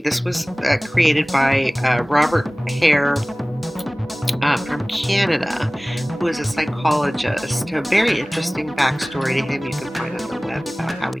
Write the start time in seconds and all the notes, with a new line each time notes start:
0.11 B2 A3 D4 F#4 B4, kick
0.24 C3
0.35 E3, open hi-hat
0.47 F#3
0.58 B3, kick
0.71 A2
0.81 A3, open hi-hat
0.94 B2
1.05 C3, kick
1.18 E3
1.28 F#3, open hi-hat
1.41 B3
1.52 A2, kick
1.64 A3
1.75 B2, open hi-hat
1.88 C3
1.99 E3, kick
2.11 F#3
2.22 B3, open hi-hat
2.35 A2
2.46 A3, kick
2.58 B2
2.69 C3, open hi-hat
2.81 E3
2.92 F#3, kick
3.05 B3
3.16 A2, open hi-hat
3.29 A3
3.39 B2, kick
3.52 C3
3.63 E3, open hi-hat
3.75 F#3
3.86 B3, kick
3.99 A2
4.10 A3, open hi-hat
4.22 B2
4.33 C3, kick
4.46 E3
4.56 F#3, open hi-hat
4.69 B3
4.80 A2, kick
4.92 A3
5.03 B2, open hi-hat
5.16 C3
5.27 E3, kick
5.39 F#3
5.50 B3, open hi-hat
5.63 A2
5.74 A3, kick
5.86 B2
5.97 C3, open hi-hat
6.10 E3
6.21 F#3, kick
6.33 B3
6.44 A2, open hi-hat
6.57 A3
6.67 B2, kick
6.80 C3
6.91 E3, open hi-hat
7.03 F#3
7.14 B3, kick
7.27 A2, kick
7.38 A3, open hi-hat
7.50 B2
7.61 F#3 G3 E4 B4, kick
7.74 A3
7.85 B3, open hi-hat
7.97 E4
8.08 D3, kick, clap
8.21 D4
8.31 E3, open hi-hat
8.44 F#3
8.55 A3, kick
8.68 B3
8.78 E4, open hi-hat
8.91 D3
9.02 D4, kick, clap
9.14 E3
9.25 F#3, open hi-hat
9.38 A3
9.49 B3, kick
9.61 E4
9.72 D3, open hi-hat
9.85 D4
9.96 E3, kick, clap
10.08 F#3
10.19 A3, open hi-hat
10.32 B3
10.43 E4, kick
10.55 D3
10.66 D4, open hi-hat
10.79 E3
10.89 F#3, kick, clap
11.02 A3